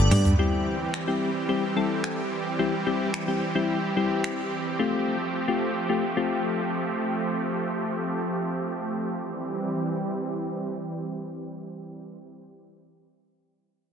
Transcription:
Already playing: D3 A3 B3 D4 G4 A4 D5
0.11 G2 G3, mid tom, open hi-hat
0.25 floor tom, shaker
0.39 E3 G3 C4 E4 G4
0.94 finger snap
1.07 G3 C4 E4 G4
1.49 G3 C4 E4 G4
1.76 G3 C4 E4 A4
2.04 finger snap
2.59 G3 C4 E4 G4
2.86 G3 C4 E4 G4
3.14 finger snap
3.28 G3 C4 E4 G4
3.55 G3 C4 E4 G4
3.96 G3 C4 E4 G4
4.24 finger snap
4.79 F3 A3 C4 F4 G4
5.48 A3 C4 F4 G4
5.89 A3 C4 F4 G4
6.17 A3 C4 F4 G4
9.20 E3 G3 C4 G4

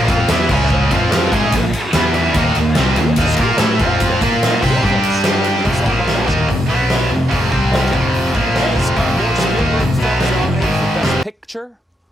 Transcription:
0.08 F2 F3 C4 F4, kick, ride
0.28 E2 E3 B3 E4, snare, ride
0.49 C#2 C#3 G#3 C#4, kick, crash
0.61 snare
0.70 kick
0.90 F2 F3 C4 F4, kick, ride
1.12 snare, ride
1.31 G#2 G#3 D#4 G#4, kick, ride
1.51 A#1 A#2 F3, kick, ride
1.73 ride
1.93 E2 E3 B3 E4, snare, ride
2.14 ride
2.34 D#2 D#3 A#3 D#4, kick, ride
2.55 D#2 D#3 A#3, ride
2.75 C2 C3 G3 C4, snare, ride
2.96 D#2 D#3 A#3, ride
3.16 D#2 D#3 A#3 D#4, kick, ride
3.37 A#2 A#3 F4 A#4, kick, ride
3.58 A2 A3 E4 A4, snare, ride
3.79 F2 F3 C4 F4, kick, ride
4.00 kick, ride
4.20 A#2 A#3 F4 A#4, kick, ride
4.43 snare, ride
4.62 C3 C4 G4 C5, kick, crash
4.83 G2 G3 D4 G4, kick
5.03 ride
5.24 snare, ride
5.44 ride
5.55 snare
5.65 F1 F2 C3 F3, kick, open hi-hat
5.86 A#1 A#2 F3 A#3, kick
6.08 snare, open hi-hat
6.28 D#2 D#3 A#3 D#4, kick
6.48 F1 F2 C3, kick, open hi-hat
6.68 B1 B2 F#3 B3
6.90 snare, open hi-hat
7.10 F1 F2 C3
7.30 F1 F2 C3 F3, kick, open hi-hat
7.52 C2 C3 G3 C4, kick
7.73 snare, open hi-hat
7.93 F1 F2 C3 F3, kick
8.14 open hi-hat
8.34 A#1 A#2 F3 A#3, kick
8.56 snare, open hi-hat
8.75 F1 F2 C3 F3, kick
8.96 F1 F2 C3 F3, kick, open hi-hat
9.16 A#1 A#2 F3 A#3
9.38 snare, open hi-hat
9.57 D#2 D#3 A#3 D#4, kick
9.79 F1 F2 C3, kick, open hi-hat
9.98 B1 B2 F#3 B3
10.02 B2
10.20 snare, open hi-hat
10.40 F1 F2 C3
10.60 G#1 G#2 D#3 G#3, kick, open hi-hat
11.03 F1 F2 C3 F3, snare, open hi-hat

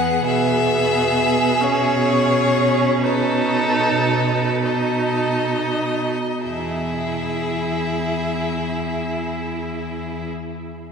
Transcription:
Already playing: E2 B3 G#4 F#5
0.25 B2 B3 G#4 E5
1.61 C#4 C#5
3.04 D#4 A4 B4
4.65 D#4 A4 D#5
6.45 E2 E4 G#4 E5

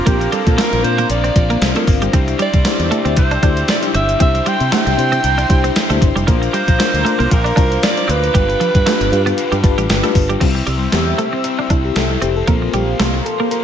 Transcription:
Already playing: C4 D4 F4 A#4 C5 F5 A#5 D6
0.05 A#1 A#2 F3 A#3 C4 D4 F4 G4 A#4, kick, closed hi-hat
0.21 muted clean electric guitar stroke, closed hi-hat
0.32 F3 G3 A#3 A4, closed hi-hat
0.47 A#2, kick, closed hi-hat
0.57 A3 C4 D4 F4 A#4, snare, closed hi-hat, tambourine
0.72 A#1, muted clean electric guitar stroke, closed hi-hat
0.83 A#2 C4 D4 F4 A#4 C5, closed hi-hat
0.98 A#3, closed hi-hat
1.08 A#1 A#2 F3 D5, closed hi-hat
1.15 A#3
1.24 C4, closed hi-hat
1.35 A#1 C4 D4 F4 C5, muted clean electric guitar stroke, kick, closed hi-hat
1.50 A#3, closed hi-hat
1.62 C2, snare, closed hi-hat, tambourine
1.74 A3 C4 D4 F4 A#4, closed hi-hat
1.87 G1, muted clean electric guitar stroke, kick, open hi-hat
2.02 G3, closed hi-hat
2.12 C2 C3 G3 C4 D4 E4 G4 C5 E5 G5, kick, closed hi-hat
2.28 muted clean electric guitar stroke, closed hi-hat
2.39 G3 C4 D5, closed hi-hat
2.53 C2, kick, closed hi-hat
2.64 D4 E4 G4 C5, muted clean electric guitar stroke, snare, closed hi-hat, tambourine
2.79 E2, closed hi-hat
2.90 A3 D4 E4 G4 C5, closed hi-hat
3.05 D2 C4, closed hi-hat
3.16 C2 C3 G3 C5, muted clean electric guitar stroke, kick, closed hi-hat
3.22 C4
3.31 D4, closed hi-hat
3.42 D2 D4 E4 G4 D5, kick, closed hi-hat
3.57 closed hi-hat
3.68 D5, snare, closed hi-hat, tambourine
3.82 D4 E4 G4 C5, closed hi-hat
3.95 G1 C4 E5, closed hi-hat
4.09 closed hi-hat
4.20 C2 C3 G3 C4 D4 E4 G4 C5 E5 C6, kick, closed hi-hat
4.35 muted clean electric guitar stroke, closed hi-hat
4.45 G3 C4 G5, closed hi-hat
4.60 C3, closed hi-hat
4.72 A3 D4 E4 G4 C5 G5, snare, closed hi-hat, tambourine
4.86 C2, muted clean electric guitar stroke, closed hi-hat
4.98 C3 D4 E4 G4 C5, closed hi-hat
5.12 C4, closed hi-hat
5.22 C2 C3 G3, closed hi-hat
5.29 C4
5.38 D4, closed hi-hat
5.49 C2 D4 E4 G4 C5, muted clean electric guitar stroke, kick, closed hi-hat
5.64 C4, closed hi-hat
5.76 snare, closed hi-hat, tambourine
5.89 D2 A3 D4 E4 G4 C5, closed hi-hat
6.01 G1, muted clean electric guitar stroke, kick, closed hi-hat
6.16 F1 G3, closed hi-hat
6.27 A#1 A#2 F3 A#3 D4 F4 A#4 C5 F5 A#5 D6, kick, closed hi-hat
6.42 muted clean electric guitar stroke, closed hi-hat
6.53 F3 G3 A#3 C5, closed hi-hat
6.68 A#1, kick, closed hi-hat
6.79 D4 F4 A#4 C5, muted clean electric guitar stroke, snare, closed hi-hat, tambourine
6.94 D2, closed hi-hat
7.05 A3 D4 F4 A#4 C5, closed hi-hat
7.19 C2 A#3, closed hi-hat
7.29 A#1 A#2 A#4, muted clean electric guitar stroke, kick, closed hi-hat
7.33 F3 A#3
7.44 D4, closed hi-hat
7.56 C2 D4 F4 A#4 C5, kick, closed hi-hat
7.72 closed hi-hat
7.83 D5, snare, closed hi-hat, tambourine
7.96 D4 F4 A#4 C5, closed hi-hat
8.08 D2 C4 B4, closed hi-hat
8.24 closed hi-hat
8.34 G1 G2 D3 G3 D4 F4 G4 B4 G5, kick, closed hi-hat
8.49 muted clean electric guitar stroke, closed hi-hat
8.60 D3 F3 G3, closed hi-hat
8.75 G2, kick, closed hi-hat
8.86 A3 D4 F4 G4 B4, snare, closed hi-hat, tambourine
9.00 G1, muted clean electric guitar stroke, closed hi-hat
9.12 G2 D4 F4 G4 B4, closed hi-hat
9.26 B3, closed hi-hat
9.36 G2 D3, closed hi-hat
9.43 G3
9.52 G2 G3, closed hi-hat
9.63 G1 D4 F4 G4 B4 A5, muted clean electric guitar stroke, kick, closed hi-hat
9.78 A1 G3, closed hi-hat
9.89 G1 G5, snare, closed hi-hat, tambourine
10.03 A3 D4 F4 G4 B4, closed hi-hat
10.15 G1, muted clean electric guitar stroke, kick, open hi-hat
10.29 G3, closed hi-hat
10.40 C2 C3 G3 C4 E4 C5 E5 G5 E6, kick, closed hi-hat, crash
10.45 C4
10.55 muted clean electric guitar stroke
10.67 C2 G3, closed hi-hat
10.92 E2 G4, muted clean electric guitar stroke, snare, closed hi-hat
11.18 A3, closed hi-hat
11.33 C4
11.44 C3 G3 C4, muted clean electric guitar stroke, closed hi-hat
11.59 D4
11.70 C2 D4 E4, kick, closed hi-hat
11.85 G4
11.96 C2 C3 G3 C4 A4, snare, closed hi-hat
12.22 F1 C4 G4, closed hi-hat
12.37 A4
12.47 A#1 A#2 F3 A#3 C4 F4 C5 F5 C6, kick, closed hi-hat
12.52 A#3
12.62 muted clean electric guitar stroke
12.73 A#1 G3 G4, closed hi-hat
13.00 C2 A3, snare, closed hi-hat
13.14 muted clean electric guitar stroke
13.25 A4, closed hi-hat
13.40 A#3
13.50 A#2 F3 A#3 A#4, closed hi-hat

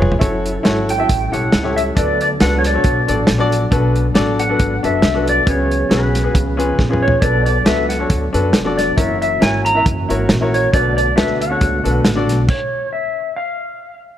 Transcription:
Already playing: F1 F4 G#4 B4 C#5 G#5
0.02 mid tom
0.12 floor tom
0.19 F#1 F#3 C#4 E4 F#4 A4 C#5, kick, closed hi-hat
0.46 closed hi-hat
0.63 G#1 E4 F#4 A4 C#5, snare, closed hi-hat
0.89 G5, closed hi-hat
0.98 E4 F#4 A4 E5
1.08 A1 A2 G3, kick, closed hi-hat
1.32 B1 E4 G4 A4 C#5 F#5, closed hi-hat
1.52 C#2, snare, closed hi-hat
1.64 E4 G4 A4 C#5
1.76 E5, closed hi-hat
1.95 D2 D3 F#3 B3 D4 F#4 A4 B4 D5, kick, closed hi-hat
2.21 D5, closed hi-hat
2.40 C#2 D4 F#4 A4 B4 F#5, snare, closed hi-hat
2.59 C#5
2.64 D5, snare, closed hi-hat
2.74 D4 F#4 A4 C#5
2.84 B1, kick, closed hi-hat
3.07 A1 D4 F#4 A4 D5, closed hi-hat
3.27 A#1, snare, closed hi-hat
3.38 D4 F#4 A4 D5
3.52 closed hi-hat
3.71 B1 B2 D4 F#4 A4 B4, kick, closed hi-hat
3.96 closed hi-hat
4.14 A1 D4 F#4 A4 D5, snare, closed hi-hat
4.39 F#5, closed hi-hat
4.49 D4 F#4 A4 B4
4.59 G#1, kick, closed hi-hat
4.83 F#1 D4 F#4 A4 B4 E5, closed hi-hat
5.02 C2, snare, closed hi-hat
5.14 D4 F#4 A4 B4
5.28 D5, closed hi-hat
5.46 C#2 C#3 C#4 F#4 G#4 B4 C#5, kick, closed hi-hat
5.71 closed hi-hat
5.89 B1 C#4 F#4 G#4 B4, snare, closed hi-hat
6.15 snare, closed hi-hat
6.23 C#4 F#4 G#4 B4
6.34 C#2 C#3 F3, kick, closed hi-hat
6.57 C#4 F4 G#4 B4, closed hi-hat
6.79 A#1, kick, snare
6.89 C#4 F4 G#4 B4
6.93 mid tom
7.03 C#5
7.08 floor tom
7.21 B1 B2 F#3 B3 D4 F#4 A4 B4 D5, kick, closed hi-hat
7.46 D5, closed hi-hat
7.65 C#2 D4 F#4 A4 B4 E5, snare, closed hi-hat
7.89 F#5, snare, closed hi-hat
7.99 D4 F#4 A4 C#5
8.10 D2, kick, closed hi-hat
8.33 F#2 D4 F#4 A4 B4, closed hi-hat
8.53 F1, snare, closed hi-hat
8.64 D4 F#4 A4 D5
8.77 D5, snare, closed hi-hat
8.96 F#1 E3 A#3 C#4 E4 F#4 A#4 C#5 E5, kick, closed hi-hat
9.22 E5, closed hi-hat
9.40 G#1 E4 F#4 A#4 C#5 G#5, snare, closed hi-hat
9.65 A#5, closed hi-hat
9.75 E4 F#4 A#4 E5
9.86 F#1, kick, closed hi-hat
10.09 G#1 E4 F#4 A#4 C#5, closed hi-hat
10.29 A#1, snare, closed hi-hat
10.41 E4 F#4 A#4 C#5
10.54 C#5, closed hi-hat
10.72 B1 B2 D3 A3 B3 D4 F#4 A4 B4 D5, kick, closed hi-hat
10.97 D5, closed hi-hat
11.16 D2 D4 F#4 A4 B4 E5, snare, closed hi-hat
11.41 F#5, closed hi-hat
11.50 D4 F#4 A4 C#5
11.61 C#2, kick, closed hi-hat
11.84 B1 D4 F#4 A4 B4, closed hi-hat
12.05 A1, snare, closed hi-hat
12.16 D4 F#4 A4 D5
12.29 B1, snare, closed hi-hat
12.48 C#5, kick, crash
12.93 E5
13.36 F5

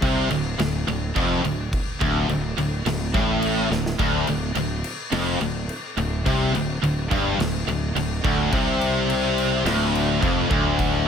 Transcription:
0.02 C2 C3, kick, crash
0.30 D1 D2, crash
0.59 D1 D2, snare, crash
0.88 D1 D2, crash
1.16 F1 F2, kick, crash
1.44 D1 D2, crash
1.73 kick, crash
2.01 D1 D2, kick, crash
2.29 D1 D2, crash
2.57 D1 D2, crash
2.85 D1 D2, snare, crash
3.14 A1 A2, kick, crash
3.42 crash
3.71 D1 D2, snare
3.86 snare
3.99 D1 D2, kick, crash
4.27 D1 D2, crash
4.55 D1 D2, crash
4.84 crash
5.12 F1 F2, snare, crash
5.41 D1 D2, crash
5.69 crash
5.97 D1 D2, crash
6.26 C2 C3, kick, crash
6.54 D1 D2, crash
6.83 D1 D2, crash
7.11 G1 G2, kick, crash
7.39 D1 D2, snare, crash
7.67 D1 D2, crash
7.95 D1 D2, crash
8.24 D1 D2, kick, crash
8.53 C2 C3, kick, crash
8.81 crash
9.10 crash
9.38 crash
9.65 D1 D2, snare, crash
9.95 crash
10.23 F1 F2, kick, crash
10.51 D1 D2, kick, crash
10.79 kick, crash

